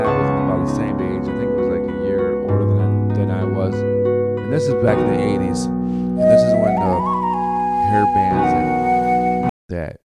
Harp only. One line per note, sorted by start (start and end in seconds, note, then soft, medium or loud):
0.00 0.11 G#2 soft
0.00 0.36 B3 soft
0.00 2.17 C#4 soft
0.00 3.65 G#4 medium
0.00 1.27 B4 soft
0.00 3.14 D#5 medium
0.00 2.33 E5 medium
0.00 3.16 G#5 medium
0.00 3.17 B5 medium
0.00 0.63 D#6 medium
0.00 2.34 E6 medium
0.04 3.96 C#2 medium
0.04 3.94 C#5 medium
0.04 3.96 F#5 medium
0.04 3.98 A5 medium
0.04 3.94 C#6 medium
0.37 2.78 B3 soft
0.68 3.08 D#4 soft
0.99 1.57 F#4 soft
1.28 1.87 B4 soft
1.58 2.17 F#4 soft
1.88 3.71 B4 soft
2.18 3.40 F#4 soft
2.48 5.05 G#2 soft
2.79 4.88 B3 soft
3.10 4.91 D#4 soft
3.41 4.04 F#4 soft
3.72 4.36 B4 soft
4.05 4.69 F#4 soft
4.37 8.27 B4 soft
4.70 4.95 F#4 soft
4.87 8.29 B1 medium
4.87 8.32 B3 soft
4.93 8.34 D#4 soft
4.93 8.37 F#4 soft
4.98 8.41 A#4 soft
8.30 9.42 B1 medium
8.30 9.44 B3 soft
8.35 9.47 D#4 soft
8.35 9.49 F#4 soft
8.42 9.49 A#4 soft
9.43 9.49 B1 medium
9.43 9.49 B3 soft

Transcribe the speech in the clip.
I was in about the same age. I think it was like a year older than I, than I was, and this is back in the '80s, and this is when the hair bands and that